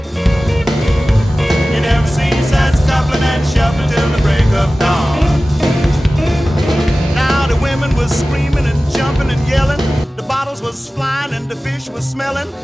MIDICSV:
0, 0, Header, 1, 3, 480
1, 0, Start_track
1, 0, Tempo, 414079
1, 304, Time_signature, 4, 2, 24, 8
1, 11636, End_track
2, 0, Start_track
2, 0, Title_t, "Picked electric bass"
2, 0, Program_c, 0, 34
2, 303, Note_on_c, 0, 38, 97
2, 454, Note_off_c, 0, 38, 0
2, 536, Note_on_c, 0, 38, 92
2, 689, Note_off_c, 0, 38, 0
2, 779, Note_on_c, 0, 38, 81
2, 931, Note_off_c, 0, 38, 0
2, 1015, Note_on_c, 0, 38, 93
2, 1169, Note_off_c, 0, 38, 0
2, 1263, Note_on_c, 0, 45, 85
2, 1413, Note_off_c, 0, 45, 0
2, 1487, Note_on_c, 0, 38, 92
2, 1642, Note_off_c, 0, 38, 0
2, 1736, Note_on_c, 0, 38, 90
2, 1889, Note_off_c, 0, 38, 0
2, 1967, Note_on_c, 0, 38, 84
2, 2122, Note_off_c, 0, 38, 0
2, 2209, Note_on_c, 0, 38, 101
2, 2364, Note_off_c, 0, 38, 0
2, 2454, Note_on_c, 0, 38, 97
2, 2607, Note_off_c, 0, 38, 0
2, 2693, Note_on_c, 0, 48, 83
2, 2846, Note_off_c, 0, 48, 0
2, 2935, Note_on_c, 0, 38, 93
2, 3087, Note_off_c, 0, 38, 0
2, 3169, Note_on_c, 0, 38, 82
2, 3323, Note_off_c, 0, 38, 0
2, 3407, Note_on_c, 0, 38, 79
2, 3561, Note_off_c, 0, 38, 0
2, 3632, Note_on_c, 0, 38, 98
2, 3791, Note_off_c, 0, 38, 0
2, 3881, Note_on_c, 0, 38, 87
2, 4037, Note_off_c, 0, 38, 0
2, 4130, Note_on_c, 0, 38, 99
2, 4283, Note_off_c, 0, 38, 0
2, 4345, Note_on_c, 0, 38, 91
2, 4506, Note_off_c, 0, 38, 0
2, 4601, Note_on_c, 0, 38, 90
2, 4757, Note_off_c, 0, 38, 0
2, 4849, Note_on_c, 0, 38, 89
2, 5002, Note_off_c, 0, 38, 0
2, 5096, Note_on_c, 0, 45, 98
2, 5246, Note_off_c, 0, 45, 0
2, 5313, Note_on_c, 0, 38, 90
2, 5471, Note_off_c, 0, 38, 0
2, 5554, Note_on_c, 0, 38, 87
2, 5711, Note_off_c, 0, 38, 0
2, 5779, Note_on_c, 0, 38, 79
2, 5941, Note_off_c, 0, 38, 0
2, 6049, Note_on_c, 0, 38, 101
2, 6201, Note_off_c, 0, 38, 0
2, 6273, Note_on_c, 0, 38, 87
2, 6430, Note_off_c, 0, 38, 0
2, 6521, Note_on_c, 0, 48, 89
2, 6676, Note_off_c, 0, 48, 0
2, 6770, Note_on_c, 0, 38, 90
2, 6922, Note_off_c, 0, 38, 0
2, 7012, Note_on_c, 0, 38, 86
2, 7163, Note_off_c, 0, 38, 0
2, 7233, Note_on_c, 0, 38, 83
2, 7390, Note_off_c, 0, 38, 0
2, 7473, Note_on_c, 0, 38, 94
2, 7630, Note_off_c, 0, 38, 0
2, 7723, Note_on_c, 0, 38, 81
2, 7877, Note_off_c, 0, 38, 0
2, 7970, Note_on_c, 0, 38, 85
2, 8170, Note_off_c, 0, 38, 0
2, 8207, Note_on_c, 0, 38, 84
2, 8408, Note_off_c, 0, 38, 0
2, 8444, Note_on_c, 0, 38, 81
2, 8846, Note_off_c, 0, 38, 0
2, 8928, Note_on_c, 0, 48, 82
2, 9129, Note_off_c, 0, 48, 0
2, 9169, Note_on_c, 0, 38, 72
2, 9370, Note_off_c, 0, 38, 0
2, 9400, Note_on_c, 0, 38, 90
2, 9805, Note_off_c, 0, 38, 0
2, 9889, Note_on_c, 0, 38, 83
2, 10291, Note_off_c, 0, 38, 0
2, 10373, Note_on_c, 0, 38, 82
2, 10773, Note_off_c, 0, 38, 0
2, 10844, Note_on_c, 0, 38, 83
2, 11249, Note_off_c, 0, 38, 0
2, 11332, Note_on_c, 0, 38, 81
2, 11636, Note_off_c, 0, 38, 0
2, 11636, End_track
3, 0, Start_track
3, 0, Title_t, "Drums"
3, 296, Note_on_c, 9, 46, 55
3, 300, Note_on_c, 9, 36, 107
3, 412, Note_off_c, 9, 46, 0
3, 416, Note_off_c, 9, 36, 0
3, 780, Note_on_c, 9, 38, 126
3, 780, Note_on_c, 9, 46, 68
3, 896, Note_off_c, 9, 38, 0
3, 896, Note_off_c, 9, 46, 0
3, 1020, Note_on_c, 9, 36, 82
3, 1136, Note_off_c, 9, 36, 0
3, 1259, Note_on_c, 9, 46, 64
3, 1261, Note_on_c, 9, 36, 117
3, 1375, Note_off_c, 9, 46, 0
3, 1377, Note_off_c, 9, 36, 0
3, 1740, Note_on_c, 9, 38, 97
3, 1740, Note_on_c, 9, 46, 58
3, 1856, Note_off_c, 9, 38, 0
3, 1856, Note_off_c, 9, 46, 0
3, 2203, Note_on_c, 9, 46, 60
3, 2215, Note_on_c, 9, 36, 107
3, 2319, Note_off_c, 9, 46, 0
3, 2331, Note_off_c, 9, 36, 0
3, 2687, Note_on_c, 9, 38, 121
3, 2687, Note_on_c, 9, 46, 60
3, 2803, Note_off_c, 9, 38, 0
3, 2803, Note_off_c, 9, 46, 0
3, 2935, Note_on_c, 9, 36, 81
3, 3050, Note_off_c, 9, 36, 0
3, 3161, Note_on_c, 9, 46, 53
3, 3172, Note_on_c, 9, 36, 111
3, 3277, Note_off_c, 9, 46, 0
3, 3288, Note_off_c, 9, 36, 0
3, 3642, Note_on_c, 9, 38, 107
3, 3642, Note_on_c, 9, 46, 54
3, 3758, Note_off_c, 9, 38, 0
3, 3758, Note_off_c, 9, 46, 0
3, 4125, Note_on_c, 9, 46, 48
3, 4128, Note_on_c, 9, 36, 107
3, 4240, Note_off_c, 9, 46, 0
3, 4244, Note_off_c, 9, 36, 0
3, 4605, Note_on_c, 9, 38, 124
3, 4605, Note_on_c, 9, 46, 62
3, 4721, Note_off_c, 9, 38, 0
3, 4721, Note_off_c, 9, 46, 0
3, 4850, Note_on_c, 9, 36, 82
3, 4966, Note_off_c, 9, 36, 0
3, 5093, Note_on_c, 9, 36, 104
3, 5100, Note_on_c, 9, 46, 68
3, 5209, Note_off_c, 9, 36, 0
3, 5216, Note_off_c, 9, 46, 0
3, 5571, Note_on_c, 9, 38, 105
3, 5571, Note_on_c, 9, 46, 54
3, 5687, Note_off_c, 9, 38, 0
3, 5687, Note_off_c, 9, 46, 0
3, 6040, Note_on_c, 9, 46, 54
3, 6048, Note_on_c, 9, 36, 95
3, 6156, Note_off_c, 9, 46, 0
3, 6164, Note_off_c, 9, 36, 0
3, 6526, Note_on_c, 9, 38, 111
3, 6526, Note_on_c, 9, 46, 69
3, 6642, Note_off_c, 9, 38, 0
3, 6642, Note_off_c, 9, 46, 0
3, 6772, Note_on_c, 9, 36, 81
3, 6888, Note_off_c, 9, 36, 0
3, 7014, Note_on_c, 9, 36, 114
3, 7130, Note_off_c, 9, 36, 0
3, 7263, Note_on_c, 9, 47, 68
3, 7379, Note_off_c, 9, 47, 0
3, 7493, Note_on_c, 9, 45, 76
3, 7609, Note_off_c, 9, 45, 0
3, 7614, Note_on_c, 9, 38, 76
3, 7730, Note_off_c, 9, 38, 0
3, 7747, Note_on_c, 9, 38, 96
3, 7863, Note_off_c, 9, 38, 0
3, 7866, Note_on_c, 9, 38, 87
3, 7975, Note_on_c, 9, 36, 96
3, 7981, Note_on_c, 9, 49, 97
3, 7982, Note_off_c, 9, 38, 0
3, 8091, Note_off_c, 9, 36, 0
3, 8097, Note_off_c, 9, 49, 0
3, 8232, Note_on_c, 9, 46, 54
3, 8348, Note_off_c, 9, 46, 0
3, 8460, Note_on_c, 9, 38, 117
3, 8460, Note_on_c, 9, 46, 78
3, 8576, Note_off_c, 9, 38, 0
3, 8576, Note_off_c, 9, 46, 0
3, 8694, Note_on_c, 9, 36, 77
3, 8704, Note_on_c, 9, 46, 53
3, 8810, Note_off_c, 9, 36, 0
3, 8820, Note_off_c, 9, 46, 0
3, 8938, Note_on_c, 9, 46, 70
3, 9054, Note_off_c, 9, 46, 0
3, 9171, Note_on_c, 9, 36, 74
3, 9175, Note_on_c, 9, 46, 55
3, 9287, Note_off_c, 9, 36, 0
3, 9291, Note_off_c, 9, 46, 0
3, 9403, Note_on_c, 9, 38, 85
3, 9403, Note_on_c, 9, 46, 67
3, 9519, Note_off_c, 9, 38, 0
3, 9519, Note_off_c, 9, 46, 0
3, 9642, Note_on_c, 9, 46, 54
3, 9758, Note_off_c, 9, 46, 0
3, 9889, Note_on_c, 9, 36, 86
3, 9889, Note_on_c, 9, 46, 69
3, 10005, Note_off_c, 9, 36, 0
3, 10005, Note_off_c, 9, 46, 0
3, 10143, Note_on_c, 9, 46, 58
3, 10259, Note_off_c, 9, 46, 0
3, 10373, Note_on_c, 9, 38, 115
3, 10373, Note_on_c, 9, 46, 74
3, 10489, Note_off_c, 9, 38, 0
3, 10489, Note_off_c, 9, 46, 0
3, 10615, Note_on_c, 9, 36, 77
3, 10627, Note_on_c, 9, 46, 53
3, 10731, Note_off_c, 9, 36, 0
3, 10743, Note_off_c, 9, 46, 0
3, 10864, Note_on_c, 9, 46, 65
3, 10980, Note_off_c, 9, 46, 0
3, 11099, Note_on_c, 9, 36, 82
3, 11106, Note_on_c, 9, 46, 51
3, 11215, Note_off_c, 9, 36, 0
3, 11222, Note_off_c, 9, 46, 0
3, 11349, Note_on_c, 9, 38, 97
3, 11349, Note_on_c, 9, 46, 56
3, 11465, Note_off_c, 9, 38, 0
3, 11465, Note_off_c, 9, 46, 0
3, 11596, Note_on_c, 9, 46, 42
3, 11636, Note_off_c, 9, 46, 0
3, 11636, End_track
0, 0, End_of_file